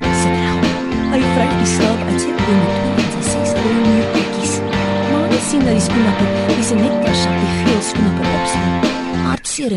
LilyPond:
<<
  \new Staff \with { instrumentName = "Twelve-string acoustic guitar" } { \time 4/4 \key g \minor \tempo 4 = 102 <f a c' f' g'>8 <c' f' g'>8 <a c' f' g'>8 <c' f' g'>8 <f a c' f' g'>8 <c' f' g'>8 <a c' f' g'>8 <c' f' g'>8 | <g, f g bes d' g'>8 <g bes d' g'>8 <g bes d' g'>8 <g bes d' g'>8 <g, f g bes d' g'>8 <g bes d' g'>8 <g bes d' g'>8 <g bes d' g'>8 | <g, f g bes d' g'>8 <g bes d' g'>8 <g bes d' g'>8 <g bes d' g'>8 <g, f g bes d' g'>8 <g bes d' g'>8 <g bes d' g'>8 <g bes d' g'>8 | <f a c' f' g'>8 <c' f' g'>8 <a c' f' g'>8 <c' f' g'>8 <f a c' f' g'>8 <c' f' g'>8 <a c' f' g'>8 <c' f' g'>8 | }
  \new Staff \with { instrumentName = "Overdriven electric guitar" } { \time 4/4 \key g \minor <f c' f' a'>2 <f c' f' a'>2 | <g, d g bes d' bes'>2 <g, d g bes d' bes'>2 | <g, d g bes d' bes'>2 <g, d g bes d' bes'>2 | <f c' f' a'>2 <f c' f' a'>2 | }
  \new Staff \with { instrumentName = "Fingered electric bass" } { \clef bass \time 4/4 \key g \minor f,4. d,8 f,8 f,4. | g,4. g,8 g,16 r16 g,8 r8 g,8 | g,4. f,8 g,8 g,4. | f,4. f,8 f,16 r16 f,8 r8 f,8 | }
  \new DrumStaff \with { instrumentName = "Drums" } \drummode { \time 4/4 <hho bd>8 hho8 <hho sn>8 <hho bd>8 <hho bd>8 <hho bd>8 <hho sn>8 hho8 | <hho bd>8 hho8 <hho sn>8 <hho bd>8 <hho bd>8 <hho bd>16 sn16 <hho sn>8 hho8 | <hho bd>8 hho8 <hho sn>8 <hho bd>8 <hho bd>8 <hho bd>16 sn16 <hho sn>8 hho8 | <hho bd>8 hho8 <hho sn>8 <hho bd>8 <hho bd>8 <hho bd>8 <hho sn>8 hho8 | }
>>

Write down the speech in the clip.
sit regop. Hy vryf die slaap uit sy oë met twee van sy ses rooi muurpotjies. Mani sien dat die skoenlapper, wie se nektarsap die geel skoenlapper opslurp, hartseer